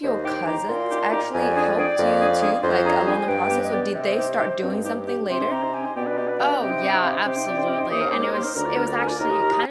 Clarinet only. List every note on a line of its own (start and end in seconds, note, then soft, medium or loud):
0.03 0.71 C5 loud
0.69 1.36 A#4 medium
1.35 2.63 D5 loud
2.63 3.30 C5 loud
3.28 3.94 B4 loud
3.95 4.94 D#5 medium
5.96 6.57 D5 medium
6.61 7.27 D#5 loud
7.25 7.47 C5 medium
7.47 7.71 D5 medium
7.69 7.92 D#5 medium
7.90 8.57 C5 loud
8.56 9.19 A#4 medium
9.20 9.65 G4 medium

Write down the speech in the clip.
your cousins actually helped you too, like along the process, or did they start doing something later? Oh yeah, absolutely. And it was it was actually kind